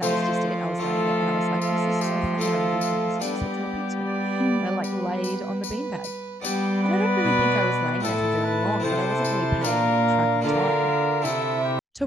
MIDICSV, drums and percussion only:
0, 0, Header, 1, 2, 480
1, 0, Start_track
1, 0, Tempo, 801068
1, 13, Time_signature, 4, 2, 24, 8
1, 7065, End_track
2, 0, Start_track
2, 0, Title_t, "Drums"
2, 15, Note_on_c, 9, 54, 69
2, 75, Note_off_c, 9, 54, 0
2, 968, Note_on_c, 9, 54, 43
2, 1028, Note_off_c, 9, 54, 0
2, 1206, Note_on_c, 9, 54, 50
2, 1266, Note_off_c, 9, 54, 0
2, 1445, Note_on_c, 9, 54, 49
2, 1505, Note_off_c, 9, 54, 0
2, 1685, Note_on_c, 9, 54, 51
2, 1745, Note_off_c, 9, 54, 0
2, 1926, Note_on_c, 9, 54, 64
2, 1986, Note_off_c, 9, 54, 0
2, 2899, Note_on_c, 9, 54, 45
2, 2959, Note_off_c, 9, 54, 0
2, 3139, Note_on_c, 9, 54, 49
2, 3199, Note_off_c, 9, 54, 0
2, 3377, Note_on_c, 9, 54, 50
2, 3437, Note_off_c, 9, 54, 0
2, 3619, Note_on_c, 9, 54, 45
2, 3678, Note_off_c, 9, 54, 0
2, 3862, Note_on_c, 9, 54, 75
2, 3922, Note_off_c, 9, 54, 0
2, 4821, Note_on_c, 9, 54, 48
2, 4881, Note_off_c, 9, 54, 0
2, 5539, Note_on_c, 9, 54, 52
2, 5599, Note_off_c, 9, 54, 0
2, 5779, Note_on_c, 9, 54, 72
2, 5839, Note_off_c, 9, 54, 0
2, 6740, Note_on_c, 9, 54, 47
2, 6800, Note_off_c, 9, 54, 0
2, 7065, End_track
0, 0, End_of_file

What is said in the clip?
that was just it. I was laying there and I was like, this is so funny. I really think this is just what's happening to me. Mm. And I like laid on the beanbag. And I don't really think I was laying there for very long, but I wasn't really paying track of time. To